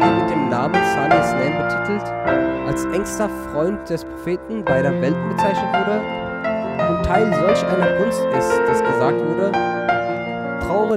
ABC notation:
X:1
M:6/8
L:1/16
Q:3/8=56
K:F
V:1 name="Grand piano"
[Afa]4 [Gg]2 [Fdf]6 | [Ece]6 z6 | c4 a g f4 e2 | _e2 f e d2 c3 A B A |
B4 g2 f6 |]
V:2 name="Grand piano"
[A,,,A,,F,CF]6 [B,,,B,,F,B,D]6 | [C,,C,G,C]12 | F,, F, C, A, C A, A C A C A, C, | F,, C, F, A, C F C A, C F C A, |
B,, F, B, D F D B,, F, B, _D F B |]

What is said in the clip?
die mit dem Namen Sani Snan betitelt, als engster Freund des Propheten beider Welten bezeichnet wurde und Teil solch einer Gunst ist, dass gesagt wurde, traure